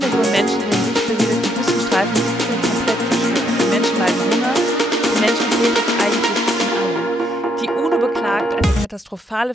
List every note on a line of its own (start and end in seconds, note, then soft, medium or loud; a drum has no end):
0.00 0.92 F#2 medium
0.00 0.92 F#3 medium
0.00 0.86 C#4 medium
0.00 0.92 C#4 medium
0.00 0.92 G#4 medium
0.00 4.76 A#4 medium
0.00 riser medium
0.12 0.21 A#3 medium
0.12 0.21 C#4 medium
0.12 0.21 F#4 medium
0.12 0.21 A#4 loud
0.12 closed hi-hat soft
0.24 0.34 A#3 medium
0.24 0.34 C#4 medium
0.24 0.34 F#4 medium
0.24 0.34 C#5 medium
0.24 open hi-hat loud
0.24 shaker medium
0.35 0.52 A#3 medium
0.35 0.52 C#4 medium
0.35 0.52 F#4 medium
0.35 0.52 G#4 loud
0.35 closed hi-hat soft
0.35 shaker soft
0.47 closed hi-hat medium
0.47 shaker soft
0.60 closed hi-hat soft
0.72 0.82 A#2 medium
0.72 0.82 A#3 medium
0.72 0.82 C#4 medium
0.72 0.82 F#4 medium
0.72 0.82 A#4 medium
0.72 snare medium
0.72 open hi-hat loud
0.72 shaker medium
0.84 closed hi-hat soft
0.84 shaker soft
0.95 4.76 A#2 medium
0.95 4.76 F3 medium
0.95 6.68 C#4 medium
0.95 1.04 A#4 medium
0.95 2.86 F5 medium
0.95 snare medium
0.95 closed hi-hat medium
0.95 shaker soft
1.08 1.16 A#3 medium
1.08 closed hi-hat soft
1.19 1.36 A#2 medium
1.19 1.36 A#3 medium
1.19 1.28 A#3 medium
1.19 1.36 C#4 medium
1.19 1.36 F4 medium
1.19 1.36 A#4 medium
1.19 snare medium
1.19 open hi-hat loud
1.19 shaker medium
1.32 1.40 A#3 medium
1.32 closed hi-hat soft
1.32 shaker soft
1.44 snare medium
1.44 closed hi-hat medium
1.44 shaker soft
1.56 1.64 A#3 medium
1.56 closed hi-hat soft
1.68 1.78 A#2 medium
1.68 1.78 A#3 medium
1.68 1.78 C#4 medium
1.68 1.78 F4 medium
1.68 1.76 F4 medium
1.68 1.78 A#4 medium
1.68 snare medium
1.68 open hi-hat loud
1.68 shaker medium
1.80 1.88 A#3 medium
1.80 closed hi-hat medium
1.80 shaker medium
1.92 2.00 A#4 loud
1.92 snare medium
1.92 closed hi-hat medium
1.92 shaker soft
2.04 2.12 A#3 medium
2.15 2.32 A#2 medium
2.15 2.32 A#3 medium
2.15 2.24 A#3 medium
2.15 2.32 C#4 medium
2.15 2.32 F4 medium
2.15 2.32 A#4 medium
2.15 snare medium
2.15 open hi-hat loud
2.15 shaker medium
2.28 2.36 A#3 medium
2.28 closed hi-hat soft
2.28 shaker medium
2.40 snare medium
2.40 closed hi-hat medium
2.40 shaker soft
2.52 2.60 A#3 medium
2.52 closed hi-hat soft
2.63 2.74 A#2 medium
2.63 2.74 A#3 medium
2.63 2.74 C#4 medium
2.63 2.74 F4 medium
2.63 2.72 F4 medium
2.63 2.74 A#4 medium
2.63 snare medium
2.63 open hi-hat loud
2.63 shaker medium
2.76 2.84 A#3 medium
2.76 closed hi-hat soft
2.76 shaker soft
2.88 2.96 A#4 medium
2.88 4.78 D#5 medium
2.88 snare medium
2.88 closed hi-hat medium
2.88 shaker soft
3.00 3.08 A#3 medium
3.00 closed hi-hat soft
3.11 3.28 A#2 medium
3.11 3.20 A#3 medium
3.11 3.28 A#3 medium
3.11 3.28 C#4 medium
3.11 3.28 F4 medium
3.11 3.28 A#4 medium
3.11 snare medium
3.11 open hi-hat loud
3.11 shaker medium
3.24 3.32 A#3 medium
3.24 closed hi-hat medium
3.24 shaker medium
3.36 snare medium
3.36 closed hi-hat medium
3.36 shaker soft
3.48 3.56 A#3 medium
3.48 open hi-hat medium
3.59 3.70 A#2 medium
3.59 3.70 A#3 medium
3.59 3.70 C#4 medium
3.59 3.70 F4 medium
3.59 3.68 F4 medium
3.59 3.70 A#4 medium
3.59 snare medium
3.59 open hi-hat loud
3.59 shaker medium
3.72 3.80 A#3 medium
3.72 closed hi-hat medium
3.72 shaker soft
3.84 3.92 A#4 medium
3.84 snare medium
3.84 closed hi-hat medium
3.84 shaker soft
3.96 4.04 A#3 medium
3.96 closed hi-hat soft
4.07 4.24 A#2 medium
4.07 4.24 A#3 medium
4.07 4.16 A#3 medium
4.07 4.24 C#4 medium
4.07 4.24 F4 medium
4.07 4.24 A#4 medium
4.07 snare medium
4.07 open hi-hat loud
4.07 shaker medium
4.20 4.28 A#3 medium
4.20 closed hi-hat medium
4.20 shaker soft
4.31 snare medium
4.31 closed hi-hat medium
4.31 shaker soft
4.44 4.52 A#3 medium
4.44 closed hi-hat soft
4.55 4.66 A#2 medium
4.55 4.66 A#3 medium
4.55 4.66 C#4 medium
4.55 4.66 F4 medium
4.55 4.64 F4 medium
4.55 4.66 A#4 loud
4.55 snare medium
4.55 open hi-hat loud
4.55 shaker medium
4.68 4.76 A#3 medium
4.68 closed hi-hat medium
4.68 shaker medium
4.79 6.70 D#2 medium
4.79 6.70 D#3 medium
4.79 6.70 F#4 medium
4.79 4.88 A#4 loud
4.79 6.70 F5 medium
4.79 snare medium
4.79 closed hi-hat medium
4.79 shaker soft
4.92 5.00 A#3 medium
4.92 snare medium
4.92 closed hi-hat soft
5.04 5.20 A#2 medium
5.04 5.20 A#3 medium
5.04 5.12 A#3 medium
5.04 5.20 C#4 medium
5.04 5.20 F4 medium
5.04 5.20 A#4 medium
5.04 snare medium
5.04 open hi-hat loud
5.04 shaker medium
5.15 5.24 A#3 medium
5.15 snare medium
5.15 closed hi-hat medium
5.15 shaker medium
5.27 5.36 A#4 loud
5.27 snare loud
5.27 closed hi-hat medium
5.27 shaker soft
5.40 5.48 A#3 medium
5.40 snare medium
5.40 closed hi-hat soft
5.51 5.68 A#2 medium
5.51 5.68 A#3 medium
5.51 5.60 A#3 medium
5.51 5.68 C#4 medium
5.51 5.68 F4 medium
5.51 5.68 A#4 medium
5.51 snare medium
5.51 open hi-hat loud
5.51 shaker medium
5.64 5.72 A#3 medium
5.64 snare medium
5.64 closed hi-hat medium
5.64 shaker soft
5.76 5.84 A#4 loud
5.76 snare medium
5.76 closed hi-hat medium
5.76 shaker soft
5.88 5.96 A#3 medium
5.88 snare medium
6.00 6.16 A#2 medium
6.00 6.16 A#3 medium
6.00 6.08 A#3 medium
6.00 6.16 C#4 medium
6.00 6.16 F4 medium
6.00 6.16 A#4 medium
6.00 snare loud
6.00 open hi-hat loud
6.00 shaker medium
6.12 6.20 A#3 medium
6.12 snare medium
6.12 closed hi-hat medium
6.12 shaker soft
6.23 6.32 A#4 loud
6.23 snare medium
6.23 closed hi-hat medium
6.23 shaker soft
6.36 6.44 A#3 medium
6.36 snare medium
6.36 closed hi-hat soft
6.48 6.64 A#2 medium
6.48 6.64 A#3 medium
6.48 6.56 A#3 medium
6.48 6.64 C#4 medium
6.48 6.64 F4 medium
6.48 6.64 A#4 medium
6.48 snare loud
6.48 open hi-hat loud
6.48 shaker medium
6.60 6.68 A#3 medium
6.60 snare medium
6.60 closed hi-hat medium
6.60 shaker soft
6.72 6.88 A#2 medium
6.72 6.88 A#3 medium
6.72 6.88 C#4 medium
6.72 6.88 F4 medium
6.72 6.88 A#4 medium
6.96 7.12 A#2 medium
6.96 7.12 A#3 medium
6.96 7.12 C#4 medium
6.96 7.12 F4 medium
6.96 7.12 A#4 medium
7.19 7.36 A#2 medium
7.19 7.36 A#3 medium
7.19 7.36 C#4 medium
7.19 7.36 F4 medium
7.19 7.36 A#4 loud
7.43 7.60 A#2 medium
7.43 7.60 A#3 medium
7.43 7.60 C#4 medium
7.43 7.60 F4 medium
7.43 7.60 A#4 medium
7.68 7.84 A#2 medium
7.68 7.84 A#3 medium
7.68 7.84 C#4 medium
7.68 7.84 F4 medium
7.68 7.84 A#4 loud
7.91 8.08 A#2 medium
7.91 8.08 A#3 medium
7.91 8.08 C#4 medium
7.91 8.08 F4 medium
7.91 8.08 A#4 medium
8.15 8.32 A#2 medium
8.15 8.32 A#3 medium
8.15 8.32 C#4 medium
8.15 8.32 F4 medium
8.15 8.32 A#4 loud
8.28 high tom medium
8.39 8.56 A#2 medium
8.39 8.56 A#3 medium
8.39 8.56 C#4 medium
8.39 8.56 F4 medium
8.39 8.56 A#4 loud
8.39 mid tom medium
8.52 mid tom medium
8.64 8.85 G#3 medium
8.64 8.85 C4 medium
8.64 8.85 F#4 medium
8.64 8.72 G#4 loud
8.64 kick loud
8.64 closed hi-hat medium
8.64 crash loud
8.64 impact medium
8.64 shaker soft
8.76 8.84 G#3 medium
8.76 closed hi-hat soft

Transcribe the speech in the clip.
Millionen Menschen in dem dicht besiedelten Küstenstreifen sind komplett zerstört. Die Menschen leiden Hunger, den Menschen fehlt es eigentlich an allem. Die UNO beklagt eine katastrophale